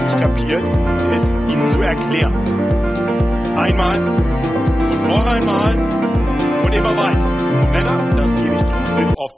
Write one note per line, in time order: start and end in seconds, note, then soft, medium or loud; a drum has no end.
0.00 0.25 C3 medium
0.00 0.23 F3 medium
0.00 0.25 F3 medium
0.00 0.13 C4 medium
0.00 0.21 C4 medium
0.00 0.27 D4 medium
0.00 2.17 D4 medium
0.00 0.27 F4 medium
0.00 2.17 A4 medium
0.13 0.24 C4 medium
0.24 0.55 A#2 medium
0.24 4.14 F3 medium
0.24 0.36 F3 medium
0.24 kick medium
0.37 0.49 A#3 medium
0.49 0.61 F3 medium
0.49 closed hi-hat medium
0.61 1.22 F2 medium
0.61 0.73 D4 medium
0.74 0.86 F3 medium
0.74 kick medium
0.86 0.98 F4 medium
0.98 1.10 F3 medium
0.98 closed hi-hat medium
1.11 1.22 A#3 medium
1.23 1.40 F2 medium
1.23 1.35 F3 medium
1.23 kick medium
1.35 1.47 A#3 medium
1.48 2.03 D3 medium
1.48 1.59 A3 medium
1.48 closed hi-hat medium
1.60 1.72 A4 medium
1.72 1.83 A#3 medium
1.72 kick medium
1.85 1.96 A#3 medium
1.97 2.09 F4 medium
1.97 closed hi-hat medium
2.10 2.21 A3 medium
2.21 3.01 G2 medium
2.21 2.33 F3 medium
2.21 6.11 A#3 medium
2.21 4.16 D4 medium
2.21 6.11 G4 medium
2.21 kick medium
2.34 2.46 A#3 medium
2.46 2.58 F3 medium
2.46 closed hi-hat medium
2.58 2.70 D4 medium
2.71 2.83 F3 medium
2.71 kick loud
2.83 2.95 F4 medium
2.95 3.07 F3 medium
2.95 closed hi-hat medium
3.08 3.19 A#3 medium
3.20 3.31 F3 medium
3.20 kick medium
3.32 3.44 A#3 medium
3.44 3.56 F3 medium
3.44 closed hi-hat medium
3.57 4.12 F2 medium
3.57 3.68 D4 medium
3.69 3.81 F3 medium
3.69 kick loud
3.81 3.93 F4 medium
3.93 4.05 F3 medium
3.93 closed hi-hat medium
4.06 4.18 A#3 medium
4.18 4.49 C3 medium
4.18 6.13 E3 medium
4.18 4.30 E3 medium
4.18 8.08 C4 medium
4.18 kick loud
4.31 4.42 A#3 medium
4.43 4.54 E3 medium
4.43 closed hi-hat medium
4.55 6.09 G2 medium
4.55 4.67 C4 medium
4.67 4.79 E3 medium
4.67 kick loud
4.80 4.91 E4 loud
4.92 5.04 E3 medium
4.92 closed hi-hat medium
5.04 5.16 A#3 medium
5.17 5.28 E3 medium
5.17 kick loud
5.29 5.40 A#3 medium
5.41 5.53 E3 medium
5.41 closed hi-hat medium
5.54 5.65 C4 medium
5.66 5.77 E3 medium
5.66 kick loud
5.78 5.90 E4 medium
5.90 6.02 E3 medium
5.90 closed hi-hat medium
6.02 6.14 A#3 medium
6.14 6.95 D3 loud
6.14 8.09 F3 medium
6.14 6.26 F3 medium
6.14 9.14 D4 medium
6.14 8.09 A4 medium
6.14 kick loud
6.27 6.39 C4 medium
6.39 6.51 F3 medium
6.39 closed hi-hat medium
6.51 6.63 D4 medium
6.64 6.76 F3 medium
6.64 kick loud
6.76 6.88 F4 medium
6.88 7.00 F3 medium
6.88 closed hi-hat medium
7.01 7.12 C4 medium
7.13 7.25 F3 medium
7.13 kick loud
7.25 7.37 C4 medium
7.37 7.49 F3 medium
7.37 closed hi-hat medium
7.50 8.05 C3 medium
7.50 7.62 D4 medium
7.62 7.74 F3 medium
7.62 kick loud
7.74 7.86 F4 medium
7.87 7.99 F3 medium
7.87 closed hi-hat medium
7.99 8.11 C4 medium
8.12 8.42 A#2 medium
8.12 8.23 F3 medium
8.12 9.14 F3 medium
8.12 9.14 A#3 medium
8.12 9.14 A4 medium
8.12 kick loud
8.24 8.35 A#3 medium
8.36 8.48 F3 medium
8.36 closed hi-hat medium
8.48 9.14 F2 medium
8.48 8.60 D4 medium
8.61 8.72 F3 medium
8.61 kick loud
8.73 8.85 F4 medium
8.85 8.97 F3 medium
8.85 closed hi-hat medium
8.97 9.09 A#3 medium
9.10 9.14 F3 medium
9.10 kick medium